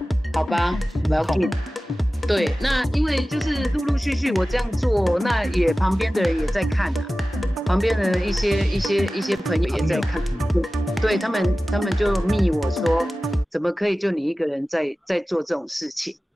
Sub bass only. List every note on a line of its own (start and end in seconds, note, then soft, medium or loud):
0.24 0.31 D2 loud
0.34 0.44 D2 medium
0.72 0.87 D1 medium
0.95 1.02 D2 medium
1.29 1.38 D2 medium
2.13 2.20 D2 loud
2.23 2.33 D2 medium
2.61 2.76 D1 medium
2.84 2.91 D2 medium
3.08 3.23 D2 medium
3.55 3.62 D2 medium
3.65 3.74 A1 loud
4.02 4.09 D2 loud
4.12 4.22 D2 medium
4.50 4.65 D1 loud
4.73 4.80 D2 medium
4.97 5.12 D2 loud
5.44 5.51 D2 medium
5.54 5.63 A1 loud
5.91 5.98 D2 loud
6.01 6.11 D2 medium
6.39 6.54 D1 medium
6.62 6.69 D2 medium
6.86 7.01 D2 loud
7.33 7.40 D2 medium
7.43 7.52 A1 loud
7.80 7.87 D2 loud
7.90 8.00 D2 medium
8.28 8.42 D1 loud
8.51 8.58 D2 medium
8.75 8.82 D1 loud
8.98 9.05 F2 loud
9.69 9.76 D2 loud
9.79 9.89 D2 medium
10.17 10.31 D1 loud
10.40 10.47 D2 medium
10.74 10.83 D2 medium
11.58 11.65 D2 loud
11.68 11.78 D2 medium
12.06 12.20 D1 loud
12.29 12.36 D2 medium
12.63 12.72 D2 medium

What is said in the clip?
好吧，我要给。对，那因为就是陆陆续续我这样做，那也旁边的人也在看呐，旁边的一些一些一些朋友也在看，嗯，对他们他们就密我说，怎么可以就你一个人在在做这种事情？